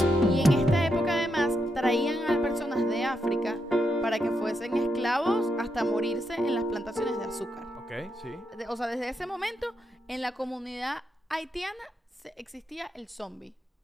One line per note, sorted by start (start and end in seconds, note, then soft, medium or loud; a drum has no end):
0.00 0.45 F1 loud
0.00 0.25 G3 medium
0.00 0.86 G3 medium
0.00 0.25 C4 medium
0.00 0.86 C4 medium
0.00 0.87 D#4 medium
0.00 0.25 F4 medium
0.00 0.41 A#4 loud
0.00 closed hi-hat soft
0.22 mid tom medium
0.45 0.88 A1 medium
0.45 0.71 G3 medium
0.45 0.71 C4 medium
0.45 0.72 F4 medium
0.45 closed hi-hat medium
0.45 mid tom loud
0.68 floor tom loud
0.91 1.17 A#3 medium
0.91 1.17 D4 medium
0.91 1.17 F4 medium
1.37 1.62 A#3 medium
1.37 1.62 D4 medium
1.37 1.62 F4 medium
1.83 2.08 A#3 medium
1.83 2.08 D4 medium
1.83 2.09 F4 medium
2.28 2.54 A#3 medium
2.28 2.54 D4 medium
2.28 2.54 F4 medium
2.75 3.02 A#3 medium
2.75 3.02 D4 medium
2.75 3.02 F4 medium
3.23 3.50 A#3 medium
3.23 3.50 D4 soft
3.23 3.50 F4 medium
3.71 3.99 A#3 medium
3.71 3.99 D4 medium
3.71 3.99 F4 medium
4.20 4.49 A#3 medium
4.20 4.49 D4 medium
4.20 4.49 F4 medium
4.71 5.02 A#3 medium
4.71 5.02 D4 soft
4.71 5.02 F4 medium
5.26 5.56 A#3 medium
5.26 5.56 D4 medium
5.26 5.56 F4 medium
5.80 6.12 A#3 medium
5.80 6.12 D4 soft
5.80 6.13 F4 soft
6.37 6.71 A#3 soft
6.37 6.71 D4 soft
6.37 6.71 F4 medium
6.95 10.37 A#3 medium
6.95 10.38 G4 soft
6.95 10.39 A4 medium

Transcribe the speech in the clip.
Y en esta época además traían a personas de África para que fuesen esclavos hasta morirse en las plantaciones de azúcar. ¿Ok? Sí. O sea, desde ese momento en la comunidad haitiana se- existía el zombie.